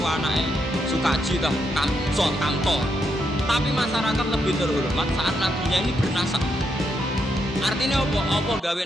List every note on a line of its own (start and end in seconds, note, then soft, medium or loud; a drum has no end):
0.00 0.12 E1 medium
0.00 0.16 E2 medium
0.00 0.16 B2 medium
0.00 0.17 E3 medium
0.00 0.14 A4 medium
0.00 0.18 A5 loud
0.17 0.31 D2 medium
0.17 0.35 E2 medium
0.17 0.35 B2 medium
0.17 0.36 E3 loud
0.17 0.35 G4 medium
0.17 0.36 G5 loud
0.36 0.50 C2 medium
0.36 0.53 C3 loud
0.36 0.55 G3 loud
0.36 0.55 C4 loud
0.36 0.54 E4 medium
0.36 0.57 E5 loud
0.36 kick loud
0.36 crash medium
0.55 0.69 C2 loud
0.55 0.72 C3 medium
0.55 0.74 G3 medium
0.55 0.73 C4 medium
0.55 0.75 C5 medium
0.55 kick medium
0.73 0.88 C2 medium
0.73 0.91 C3 medium
0.73 0.93 G3 loud
0.73 0.92 C4 loud
0.73 1.47 C4 medium
0.73 snare loud
0.73 crash medium
0.78 1.48 C5 medium
0.92 1.08 C2 loud
0.92 1.11 C3 medium
0.92 1.11 G3 medium
0.92 1.12 C4 loud
1.12 1.40 C2 medium
1.12 1.30 C3 loud
1.12 1.30 G3 loud
1.12 1.31 C4 medium
1.12 kick loud
1.12 crash medium
1.31 1.49 C3 medium
1.31 1.49 G3 loud
1.31 1.50 C4 loud
1.31 kick loud
1.50 1.65 C2 loud
1.50 1.68 C3 medium
1.50 1.69 G3 medium
1.50 1.68 C4 medium
1.50 snare loud
1.50 crash medium
1.69 1.83 F#1 medium
1.69 1.87 C3 medium
1.69 1.87 G3 loud
1.69 1.87 C4 medium
1.88 2.02 G1 loud
1.88 2.05 G2 loud
1.88 2.06 D3 loud
1.88 2.07 G3 loud
1.88 2.06 B3 medium
1.88 2.07 B4 loud
1.88 kick loud
1.88 crash medium
2.06 2.21 G1 loud
2.06 2.24 G2 medium
2.06 2.25 D3 medium
2.06 2.25 G3 loud
2.06 2.24 D4 medium
2.06 2.24 D5 loud
2.06 kick medium
2.25 2.39 G1 medium
2.25 2.44 G2 medium
2.25 2.44 D3 medium
2.25 2.45 G3 loud
2.25 2.44 D4 medium
2.25 2.44 D5 loud
2.25 snare loud
2.25 crash medium
2.44 2.59 G1 medium
2.44 2.63 G2 medium
2.44 2.63 D3 medium
2.44 2.65 G3 medium
2.44 2.61 E4 medium
2.44 2.64 E5 loud
2.62 2.77 G1 medium
2.62 2.82 G2 medium
2.62 2.83 D3 medium
2.62 2.81 F#4 medium
2.62 2.81 F#5 loud
2.62 kick loud
2.62 crash medium
2.66 2.83 G3 loud
2.81 2.96 G1 loud
2.81 3.00 G2 medium
2.81 3.00 D3 medium
2.81 3.01 G3 medium
2.81 3.18 G4 medium
2.81 3.20 G5 loud
2.81 kick medium
3.01 3.16 G1 loud
3.01 3.20 G2 medium
3.01 3.20 D3 medium
3.01 3.20 G3 medium
3.01 snare loud
3.01 crash medium
3.19 3.34 C#2 loud
3.19 3.38 G2 medium
3.19 3.38 D3 medium
3.19 3.39 G3 loud
3.19 3.38 E4 medium
3.19 3.39 E5 loud
3.39 3.53 D2 medium
3.39 3.57 D3 loud
3.39 3.58 A3 loud
3.39 3.58 D4 loud
3.39 3.58 D4 medium
3.39 3.58 D5 medium
3.39 kick loud
3.39 crash medium
3.58 3.72 D2 medium
3.58 3.75 D3 medium
3.58 3.76 A3 medium
3.58 3.76 B3 medium
3.58 3.76 D4 medium
3.58 3.77 B4 loud
3.58 kick medium
3.76 3.91 D2 medium
3.76 3.95 D3 loud
3.76 4.49 A3 medium
3.76 3.96 A3 medium
3.76 3.96 D4 medium
3.76 4.49 A4 medium
3.76 snare loud
3.76 crash medium
3.96 4.10 D2 loud
3.96 4.14 D3 medium
3.96 4.15 A3 medium
3.96 4.15 D4 medium
4.15 4.43 D2 medium
4.15 4.33 D3 loud
4.15 4.34 A3 medium
4.15 4.34 D4 loud
4.15 kick loud
4.15 crash medium
4.34 4.52 D3 medium
4.34 4.53 A3 medium
4.34 4.53 D4 medium
4.34 kick medium
4.52 4.66 D2 medium
4.52 4.71 D3 medium
4.52 4.71 A3 medium
4.52 4.72 D4 medium
4.52 snare loud
4.52 crash medium
4.71 4.85 D2 medium
4.71 4.90 D3 medium
4.71 4.90 A3 medium
4.71 4.90 D4 loud
4.90 5.05 E1 medium
4.90 5.09 E2 loud
4.90 5.09 B2 loud
4.90 5.10 E3 loud
4.90 5.09 B3 medium
4.90 5.10 B4 medium
4.90 kick loud
4.90 crash medium
5.09 5.23 E1 loud
5.09 5.27 E2 medium
5.09 5.27 B2 medium
5.09 5.28 E3 medium
5.09 5.27 E4 medium
5.09 5.27 E5 loud
5.09 kick medium
5.28 5.42 E1 medium
5.28 5.46 E2 loud
5.28 5.46 B2 loud
5.28 5.47 E3 loud
5.28 5.46 E4 medium
5.28 5.46 E5 medium
5.28 snare loud
5.28 crash medium
5.47 5.61 E1 medium
5.47 5.65 E2 medium
5.47 5.66 B2 medium
5.47 5.66 E3 medium
5.47 5.65 F#4 medium
5.47 5.65 F#5 medium
5.65 5.80 E1 loud
5.65 5.84 E2 medium
5.65 5.85 B2 medium
5.65 5.86 E3 loud
5.65 5.84 G4 medium
5.65 5.83 G5 loud
5.65 kick loud
5.65 crash medium
5.85 5.99 E1 medium
5.85 6.03 E2 medium
5.85 6.04 B2 loud
5.85 6.04 E3 medium
5.85 kick medium
6.03 6.17 E1 loud
6.03 6.22 E2 medium
6.03 6.22 B2 medium
6.03 6.23 E3 loud
6.03 snare loud
6.03 crash medium
6.22 6.36 E1 loud
6.22 6.41 E2 medium
6.22 6.41 B2 medium
6.22 6.42 E3 loud
6.41 6.56 C2 medium
6.41 6.60 C3 loud
6.41 6.62 G3 loud
6.41 6.62 C4 loud
6.41 6.60 G4 medium
6.41 6.62 G5 medium
6.41 kick loud
6.41 crash medium
6.61 6.75 C2 loud
6.61 6.79 C3 medium
6.61 6.80 G3 medium
6.61 6.80 C4 medium
6.61 6.79 A4 medium
6.61 6.79 A5 medium
6.61 kick loud
6.80 6.94 C2 medium
6.80 6.98 C3 loud
6.80 7.00 G3 loud
6.80 7.00 C4 loud
6.80 6.98 A4 medium
6.80 6.98 A5 loud
6.80 snare loud
6.80 crash medium
6.99 7.13 C2 medium
6.99 7.17 C3 medium
6.99 7.18 G3 medium
6.99 7.18 C4 loud
6.99 7.17 B4 medium
6.99 7.19 B5 medium
7.17 7.46 C2 medium
7.17 7.36 C3 loud
7.17 7.36 G3 loud
7.17 7.36 C4 loud
7.17 7.36 C5 medium
7.17 7.37 C6 medium
7.17 kick loud
7.17 crash medium
7.37 7.55 C3 medium
7.37 7.55 G3 medium
7.37 7.56 C4 medium
7.37 kick medium
7.55 7.70 C2 medium
7.55 7.73 C3 medium
7.55 7.74 G3 medium
7.55 7.74 C4 medium
7.55 snare loud
7.55 crash medium
7.75 7.89 C2 loud
7.75 7.92 C3 loud
7.75 7.93 G3 medium
7.75 7.93 C4 loud
7.94 8.08 G1 medium
7.94 8.11 G2 loud
7.94 8.12 D3 loud
7.94 8.12 G3 loud
7.94 8.13 D4 medium
7.94 8.14 D5 medium
7.94 kick loud
7.94 crash medium
8.13 8.27 G1 medium
8.13 8.31 G2 medium
8.13 8.31 D3 medium
8.13 8.31 G3 medium
8.13 8.31 E4 medium
8.13 8.33 E5 loud
8.13 kick medium
8.31 8.45 G1 medium
8.31 8.48 G2 medium
8.31 8.49 D3 medium
8.31 8.50 G3 loud
8.31 8.50 E4 medium
8.31 8.50 E5 loud
8.31 snare loud
8.31 crash medium
8.50 8.60 G1 loud
8.50 8.60 G2 medium
8.50 8.60 D3 loud
8.50 8.60 G3 loud
8.50 8.60 F#4 medium
8.50 8.60 F#5 loud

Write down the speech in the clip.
anaknya Sukaji tah Kamto. Tapi masyarakat lebih terhormat saat nabinya ini bernasab. Artinya apa? Allah gawe